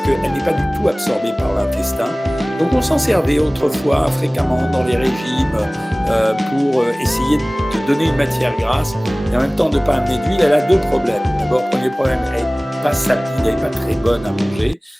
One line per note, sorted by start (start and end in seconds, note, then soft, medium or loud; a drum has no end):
0.00 1.01 F3 medium
0.00 0.05 G3 medium
0.00 4.35 G3 medium
0.00 1.02 A3 medium
0.00 0.06 D4 medium
0.00 1.02 D4 medium
0.00 1.37 D4 medium
0.00 0.07 F4 medium
0.00 1.37 F4 medium
0.00 1.02 A4 medium
0.00 1.37 B4 medium
0.00 1.40 B4 loud
0.00 0.27 A5 loud
0.05 0.34 F1 medium
0.05 1.26 G3 medium
0.05 1.26 D4 medium
0.05 1.27 F4 medium
0.05 1.27 A4 medium
0.05 kick loud
0.05 ride medium
0.25 0.89 G5 loud
0.25 snare soft
0.25 ride soft
0.39 0.48 D2 medium
0.39 ride medium
0.58 0.87 D2 medium
0.58 kick loud
0.58 ride soft
0.73 ride medium
0.92 1.08 F5 medium
0.92 ride soft
1.06 1.62 E5 loud
1.06 snare loud
1.06 ride medium
1.27 ride soft
1.39 1.95 C2 medium
1.39 2.14 C3 medium
1.39 4.36 C3 medium
1.39 4.01 E3 medium
1.39 4.01 G3 medium
1.39 4.02 C4 medium
1.39 2.14 C4 medium
1.39 4.36 E4 medium
1.39 2.15 E4 medium
1.39 4.01 G4 medium
1.39 4.36 B4 medium
1.39 2.15 B4 medium
1.39 kick loud
1.39 ride medium
1.60 1.76 D5 medium
1.60 ride soft
1.73 2.43 E5 loud
1.73 ride medium
1.93 ride soft
2.06 ride medium
2.25 2.67 C3 medium
2.25 2.68 C4 medium
2.25 2.68 E4 medium
2.25 2.69 G4 medium
2.25 kick medium
2.25 snare soft
2.25 ride soft
2.38 3.07 G5 loud
2.38 snare loud
2.38 ride medium
2.59 ride soft
2.71 3.17 D2 loud
2.71 3.92 C3 medium
2.71 3.39 C4 medium
2.71 3.40 E4 medium
2.71 3.40 B4 medium
2.71 kick medium
2.71 ride medium
2.92 ride soft
3.07 ride medium
3.25 kick loud
3.25 ride soft
3.39 3.56 C2 medium
3.39 3.58 E5 medium
3.39 kick loud
3.39 ride soft
3.59 3.71 C3 medium
3.59 3.72 G4 soft
3.59 3.72 E5 medium
3.59 3.72 F#5 medium
3.59 ride soft
3.73 3.82 C2 soft
3.73 3.92 F#4 medium
3.73 3.92 D5 medium
3.73 4.04 G5 medium
3.73 snare loud
3.73 ride medium
3.93 4.04 C2 medium
3.93 4.06 E4 medium
3.93 4.06 C5 medium
3.93 kick loud
3.93 ride soft
4.07 4.35 C3 loud
4.07 4.25 D4 medium
4.07 4.25 B4 medium
4.07 4.37 A5 medium
4.07 open hi-hat soft
4.07 ride medium
4.27 4.58 B3 medium
4.27 4.58 G4 medium
4.27 ride soft
4.38 4.84 E2 loud
4.38 6.68 D3 medium
4.38 7.03 E3 medium
4.38 5.29 E3 loud
4.38 6.68 F#3 medium
4.38 5.31 G3 loud
4.38 6.68 B3 medium
4.38 7.02 D4 medium
4.38 5.30 D4 medium
4.38 7.03 E4 medium
4.38 5.30 F#4 medium
4.38 4.97 F#5 medium
4.38 kick loud
4.38 ride medium
4.38 shaker medium
4.58 ride soft
4.58 shaker soft
4.73 ride medium
4.73 shaker medium
4.91 kick medium
4.91 ride soft
4.91 shaker soft
4.95 5.07 G5 medium
5.05 5.57 A5 loud
5.05 finger snap medium
5.05 snare loud
5.05 ride medium
5.05 shaker medium
5.27 ride soft
5.27 shaker medium
5.39 5.67 D2 medium
5.39 6.59 E3 medium
5.39 6.61 G3 medium
5.39 6.60 D4 medium
5.39 6.60 E4 medium
5.39 kick loud
5.39 ride medium
5.39 shaker medium
5.59 6.30 G5 loud
5.59 snare soft
5.59 ride soft
5.59 shaker soft
5.72 5.82 B1 medium
5.72 ride medium
5.72 shaker medium
5.92 6.20 B1 medium
5.92 kick medium
5.92 ride soft
5.92 shaker soft
6.07 ride medium
6.25 6.74 F#5 loud
6.25 ride soft
6.25 shaker soft
6.39 finger snap medium
6.39 snare loud
6.39 ride medium
6.39 shaker medium
6.58 ride soft
6.58 shaker medium
6.72 7.11 A5 loud
6.72 ride medium
6.72 shaker medium
6.93 ride soft
6.93 shaker soft
7.05 7.51 A1 loud
7.05 8.69 E3 medium
7.05 7.52 A3 loud
7.05 9.04 A3 medium
7.05 8.69 A3 medium
7.05 9.70 C4 medium
7.05 8.69 C4 medium
7.05 7.52 G4 medium
7.05 8.69 A4 medium
7.05 7.53 B4 medium
7.05 7.53 C5 loud
7.05 kick loud
7.05 ride medium
7.05 shaker medium
7.09 7.43 B5 loud
7.24 ride soft
7.24 shaker soft
7.39 7.75 C6 loud
7.39 ride medium
7.39 shaker medium
7.57 8.00 A3 medium
7.57 8.01 G4 medium
7.57 8.02 B4 medium
7.57 kick medium
7.57 ride soft
7.57 shaker soft
7.61 8.02 D5 medium
7.72 9.06 A5 loud
7.72 finger snap medium
7.72 snare loud
7.72 ride medium
7.72 shaker medium
7.93 ride soft
7.93 shaker medium
8.05 8.51 B1 loud
8.05 9.05 A3 medium
8.05 9.06 G4 medium
8.05 9.07 B4 medium
8.05 9.07 D5 medium
8.05 kick loud
8.05 ride medium
8.05 shaker medium
8.26 snare soft
8.26 ride soft
8.26 shaker soft
8.40 ride medium
8.40 shaker medium
8.59 kick loud
8.59 ride soft
8.59 shaker soft
8.73 8.90 A1 loud
8.73 8.91 B5 medium
8.73 kick loud
8.73 ride medium
8.92 9.09 A2 medium
8.92 9.05 A5 medium
8.92 ride soft
8.92 shaker soft
9.05 9.63 G#1 medium
9.05 9.38 D#3 medium
9.05 9.65 G#3 loud
9.05 9.39 G#3 medium
9.05 9.72 G#3 medium
9.05 9.39 C4 medium
9.05 9.66 F#4 medium
9.05 9.72 F#4 medium
9.05 9.39 G#4 medium
9.05 9.66 A#4 medium
9.05 9.67 C5 loud
9.05 9.37 G#5 medium
9.05 finger snap medium
9.05 snare loud
9.05 ride medium
9.05 shaker medium
9.26 kick medium
9.26 ride soft
9.26 shaker medium
9.40 9.70 F5 medium
9.40 ride medium
9.40 shaker medium
9.59 ride soft
9.59 shaker medium
9.72 10.17 G1 loud
9.72 11.69 F3 medium
9.72 10.63 G3 medium
9.72 14.73 G3 medium
9.72 11.69 A3 medium
9.72 10.63 D4 medium
9.72 11.69 D4 medium
9.72 12.05 D4 medium
9.72 10.63 F4 medium
9.72 12.04 F4 medium
9.72 11.69 A4 medium
9.72 12.04 B4 medium
9.72 10.64 B4 loud
9.72 11.09 F5 loud
9.72 kick loud
9.72 ride medium
9.72 shaker medium
9.91 ride soft
9.91 shaker soft
10.06 ride medium
10.06 shaker medium
10.24 kick medium
10.24 ride soft
10.24 shaker soft
10.39 finger snap medium
10.39 snare loud
10.39 ride medium
10.39 shaker medium
10.59 ride soft
10.59 shaker medium
10.72 11.01 F1 loud
10.72 11.93 G3 medium
10.72 11.93 D4 medium
10.72 11.94 F4 medium
10.72 11.94 B4 loud
10.72 kick loud
10.72 ride medium
10.72 shaker medium
10.92 snare soft
10.92 ride soft
10.92 shaker medium
11.05 11.15 D2 medium
11.05 11.43 G5 loud
11.05 ride medium
11.05 shaker medium
11.25 11.53 D2 medium
11.25 kick loud
11.25 ride soft
11.25 shaker soft
11.39 11.76 F5 loud
11.39 ride medium
11.58 ride soft
11.58 shaker soft
11.72 12.09 G5 loud
11.72 finger snap medium
11.72 snare loud
11.72 ride medium
11.72 shaker medium
11.92 ride soft
11.92 shaker medium
12.05 12.62 C2 loud
12.05 12.80 C3 medium
12.05 14.73 C3 medium
12.05 14.68 E3 medium
12.05 14.68 G3 medium
12.05 14.68 C4 medium
12.05 12.81 C4 medium
12.05 14.73 E4 medium
12.05 12.81 E4 medium
12.05 14.68 G4 medium
12.05 14.73 B4 medium
12.05 12.82 B4 loud
12.05 12.42 F#5 loud
12.05 kick loud
12.05 ride medium
12.05 shaker medium
12.25 ride soft
12.25 shaker medium
12.37 14.40 E5 loud
12.37 ride medium
12.37 shaker medium
12.57 ride soft
12.57 shaker soft
12.72 ride medium
12.72 shaker medium
12.90 13.33 C3 medium
12.90 13.34 C4 medium
12.90 13.34 E4 medium
12.90 13.35 B4 medium
12.90 kick medium
12.90 snare soft
12.90 ride soft
12.90 shaker soft
13.04 finger snap medium
13.04 snare loud
13.04 ride medium
13.04 shaker medium
13.25 ride soft
13.25 shaker medium
13.38 13.67 D2 loud
13.38 14.59 C3 medium
13.38 14.59 C4 medium
13.38 14.60 E4 medium
13.38 13.48 F4 medium
13.38 kick loud
13.38 ride medium
13.38 shaker medium
13.47 14.64 F#4 loud
13.58 ride soft
13.58 shaker soft
13.72 14.01 C2 loud
13.72 ride medium
13.72 shaker medium
13.91 kick medium
13.91 ride soft
13.91 shaker soft
14.06 14.14 G2 soft
14.06 kick medium
14.06 ride soft
14.06 shaker medium
14.25 14.55 G2 medium
14.25 ride soft
14.25 shaker soft
14.39 finger snap medium
14.39 snare loud
14.39 ride medium
14.39 shaker medium
14.59 14.71 G1 medium
14.59 kick loud
14.59 ride soft
14.59 shaker medium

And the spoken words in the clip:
qu'elle n'est pas du tout absorbée par l'intestin. Donc on s'en servait autrefois fréquemment dans les régimes pour essayer de donner une matière grasse et en même temps de ne pas amener d'huile. Elle a deux problèmes. D'abord, premier problème, elle n'est pas sapide, elle n'est pas très bonne à manger.